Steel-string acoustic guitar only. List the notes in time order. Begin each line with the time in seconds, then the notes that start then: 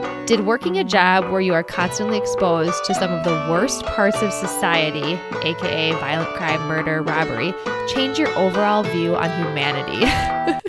0.02 D4 F#4 B4
0.62 F#3
1.20 F#4 B4 D5
1.79 A3
2.38 G4 A4 C#5
2.96 E3
3.54 G4 A4 C#5
4.13 D3
4.73 D4 F#4 A4
5.32 A3
5.90 D4 F#4 A4
6.49 D3
7.06 D4 F#4 A4
7.67 A3
8.24 D4 F#4 A4
8.84 A3
9.43 E4 A4 C5
10.01 E3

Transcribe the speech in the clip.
Did working a job where you are constantly exposed to some of the worst parts of society, aka violent crime, murder, robbery, change your overall view on humanity?